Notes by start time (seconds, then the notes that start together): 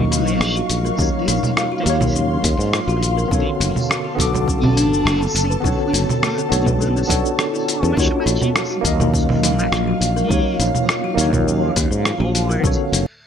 Already playing: D#2 F#3 A#3 D#4 F4 F#4 C#5 D#5 F5 C#6
0.12 D#4, closed hi-hat, cabasa
0.26 A#1, cabasa
0.41 A#1, cross-stick, cabasa
0.56 F#4, cabasa
0.69 A#1, closed hi-hat, cabasa
0.85 A#4, cabasa
0.95 D#2 A#3 C#4 D#4 F5 C6, kick
1.00 F#3 C#5, cabasa
1.28 A#1 D#4, closed hi-hat, cabasa
1.43 low conga, cabasa
1.57 F4, cross-stick, cabasa
1.72 F#4
1.83 D#2 A#3 D#4 F5, closed hi-hat, cabasa
1.88 F#3 C#5
2.01 A#4, kick, low conga, cabasa
2.15 C#4, cabasa
2.44 D#2 D#4, kick, closed hi-hat, cabasa
2.58 G#2, cabasa
2.73 F4, cross-stick, cabasa
2.88 A#1 F#4, cabasa
3.03 closed hi-hat, cabasa
3.17 A#4, cabasa
3.28 B1 D3 B3 C#4 F#4 A4 A5, kick
3.32 A4 C#5, cabasa
3.60 F#1 D4, closed hi-hat, cabasa
3.76 low conga, cabasa
3.90 F#4, cross-stick, cabasa
4.04 A4
4.15 B1 D3 B3 F#4, kick
4.20 A4 D6, closed hi-hat, cabasa
4.34 B4, low conga, cabasa
4.48 C#4, kick, cabasa
4.63 low conga
4.77 D4, closed hi-hat, cabasa
4.91 F#1, cabasa
5.05 F#1 F#4, cross-stick, cabasa
5.21 A4, cabasa
5.35 F#1, closed hi-hat, cabasa
5.50 B4, cabasa
5.60 B1 D3 B3 C#4 F#4, kick
5.66 A4 C#5, cabasa
5.93 F#1 D4, closed hi-hat, cabasa
6.09 low conga, cabasa
6.23 F#4, cross-stick, cabasa
6.38 A4, cabasa
6.49 B1 B3 D4 F#4 A4 C#5, closed hi-hat, cabasa
6.66 B4, kick, low conga, cabasa
6.81 C#4, cabasa
6.97 cabasa
7.08 B1 B3 D4 F#4 A4 C#5 D5, kick, closed hi-hat, cabasa
7.26 cabasa
7.39 A4, cross-stick, cabasa
7.54 A4, cabasa
7.68 closed hi-hat, cabasa
7.83 E2 C#4, cabasa
7.93 D#2 F#3 A#3 C#4 D#4 F4 F5, kick
7.98 F#4 C#5, cabasa
8.26 A#1 D#4, closed hi-hat, cabasa
8.41 low conga, cabasa
8.56 F4, cross-stick, cabasa
8.71 F#4
8.81 D#2 A#3 D#4 F5, kick, closed hi-hat
8.85 F#3 D#5, cabasa
9.00 A#4, low conga, cabasa
9.14 C#4, kick, cabasa
9.29 low conga
9.43 D#4, closed hi-hat, cabasa
9.58 A#1, cabasa
9.72 A#1 F4, cross-stick, cabasa
9.88 F#4
10.01 A#1, closed hi-hat, cabasa
10.16 A#4, cabasa
10.27 D#2 A#3 C#4 D#4 F5, kick
10.31 F#3 C#5, cabasa
10.59 A#1 D#4, closed hi-hat, cabasa
10.75 low conga, cabasa
10.89 F4, cross-stick, cabasa
11.04 F#4
11.14 D#2 A#3 D#4 F5
11.18 F#3 C#5, closed hi-hat, cabasa
11.33 A#4, kick, low conga, cabasa
11.48 C#4, cabasa
11.76 D#2 D#4, kick, closed hi-hat, cabasa
11.91 G#2, cabasa
12.05 F4, cross-stick, cabasa
12.20 A#1 F#4
12.35 closed hi-hat, cabasa
12.49 A#4, cabasa
12.60 B1 D3 B3 C#4 F#4, kick
12.65 A4 C#5, cabasa
12.92 F#1 D4, closed hi-hat, cabasa